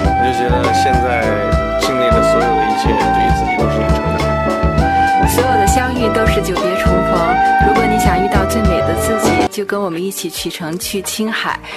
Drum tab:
HH |x-x-x-x-x-x-x-x-|x-x-x-x-x-x-x-x-|x-x-x-o-x-x-x-x-|x-x-x-x-x-x-----|
SD |----r-------r---|----r-r-----r---|----r-r-----r---|----r---------oo|
BD |o--o--o---o---o-|---o--o---o----o|o--o--o---o---o-|---o--o-o-o-----|